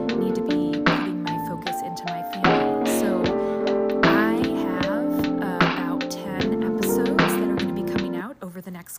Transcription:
0.06 G1 A#3 C4 F4, closed hi-hat
0.12 G4
0.18 A4
0.49 G1 D4, closed hi-hat
0.73 closed hi-hat
0.86 finger snap, snare, closed hi-hat
1.26 A1 A5, closed hi-hat
1.66 G5, closed hi-hat
2.06 F5, closed hi-hat
2.33 closed hi-hat
2.43 F#1 A#3 C#4 F#5, finger snap, snare, closed hi-hat
2.47 D#4 G#4
2.81 A#3 C#4 D#5
2.85 D#4 F4, open hi-hat
3.21 F1 F3 A3 C4 D4 A4, kick
3.26 D4 G4, closed hi-hat
3.60 A3 C4
3.65 D4 G4, closed hi-hat
3.90 closed hi-hat
4.03 E4, finger snap, snare, closed hi-hat
4.42 E1, kick, closed hi-hat
4.77 C#4, kick
4.83 D4, closed hi-hat
5.19 F1, kick
5.24 closed hi-hat
5.60 finger snap, snare, closed hi-hat
6.01 C4, closed hi-hat
6.27 G#1
6.38 G1 G3 A3 A#3 C4 F4, kick, closed hi-hat
6.42 F4 A4
6.76 G1 A#3 C4
6.81 G3 F4 A4, closed hi-hat
6.89 A#4
7.06 closed hi-hat
7.19 finger snap, snare, closed hi-hat
7.58 A1, kick, closed hi-hat
7.96 kick, closed hi-hat

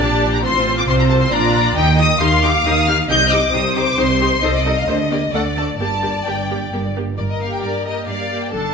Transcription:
Already playing: D5
0.00 A#1 A#2 D4 G4 A5
0.34 A#5
0.43 A1 A2 C4 F4 C5 C6
0.78 D6
0.88 C2 C3 C4 C5 C6
0.99 A#5
1.09 A5
1.21 C6
1.31 A#1 A#2 D4 F4 D5 A#5
1.76 D#2 D#3 D#4 G4 D#5 G5
1.98 D#4 G4 D#6
2.20 D#2 D#3 D#4 G4 F5 C6
2.43 D#4 G4 D6
2.65 D#2 D#3 D#4 G4 D#6
2.87 D#4 G4 F6
3.08 C2 C3 D#4 G4 D#5 G6
3.31 D#4 G4 D6
3.53 C2 C3 D#4 G4 C5 D#6
3.76 D#4 G4 D6
3.98 C2 C3 D#4 G4 C6
4.21 D#4 G4
4.42 C2 C3 D#4 A4 C5 D#5
4.55 D5
4.65 D#4 A4 D#5
4.78 F5
4.87 D2 D3 A#3 G4 C5
5.11 A#3 G4 D5
5.33 D2 D3 A3 A4 D5 F#5
5.57 A3 A4 A5
5.79 G1 G2 A#3 G4 D5 A5
6.03 A#3 G4
6.26 G1 G2 A#3 G4 G5
6.50 A#3 G4
6.72 G1 G2 A#3 G4
6.96 A#3 G4
7.18 G1 G2 A#4 D5
7.30 D#5
7.41 A#3 G4 F5
7.53 G5
7.63 G2 D5
7.86 A#3 G4 D#5
8.08 G2 D5 F5
8.31 A#3 G4
8.43 G5
8.53 F#1 F#2 D4 A4 A5

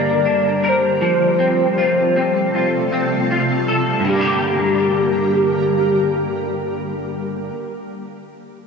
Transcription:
Already playing: G2 D3 G3 A#3 D4 G4 A#4 D5
0.25 D4
0.64 A#4
0.69 C5
1.01 C3 F3 A3 F4 A4
1.39 C4
1.78 F4
2.16 C4
2.55 F4
2.92 C4
3.31 F4
3.68 A4
3.99 G2
4.05 D3 G3 A#3 G4 A#4
4.09 G3
4.14 A#3 D4
4.21 G4

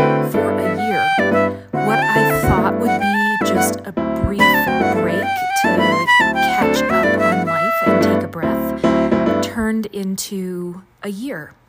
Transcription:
Already playing: G5
0.00 D3 A3 C4 E4 F#4 B4
0.34 G2 B3 D4 E4 A4
0.63 E5
0.77 F#5
0.91 G5
1.18 G2 B3 D4 E4 G4 D5
1.31 G2 B3 D4 E4 B4 E5
1.73 D3 C4 E4 F#4 F#5
1.89 G5
2.02 A5
2.15 D3 C4 E4 A4
2.30 E5
2.42 D3 C4 E4 F#4 F#5
2.57 G2 A3 B3 D4 E4
2.86 F#5
3.00 G5
3.14 A5
3.41 G2 A3 B3 D4 E4 E5
3.55 G2 A3 B3 D4 E4 F#5
3.97 D2 F#3 C4 E4
4.39 D2 F#3 C4 D4 B5
4.54 A5
4.66 D2 F#3 C4 F#4 G5
4.80 G2 A3 B3 D4 E4 F#5
4.95 A4
5.09 D5
5.23 G5
5.37 F#5
5.50 G5
5.64 G2 A3 B3 D4 E4 A5
5.77 G2 A3 B3 D4 E4 B5
5.92 C6
6.07 B5
6.19 D2 F#3 C4 E4 A5
6.34 G5
6.49 F#5
6.61 D2 F#3 C4 D4 A4
6.76 C5
6.89 D2 F#3 C4 F#4 E5
7.03 G2 A3 B3 D4 E4 D5
7.19 E5
7.32 F#5
7.46 E5
7.86 G2 A3 B3 D4 E4
8.01 G2 A3 B3 D4 E4
8.43 D2 F#3 C4 E4
8.83 D2 F#3 C4 E4
9.11 D2 F#3 C4 E4
9.26 G2 A3 B3 D4 E4

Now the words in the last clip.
for a year. What I thought would be just a brief break to catch up on life and take a breath turned into a year.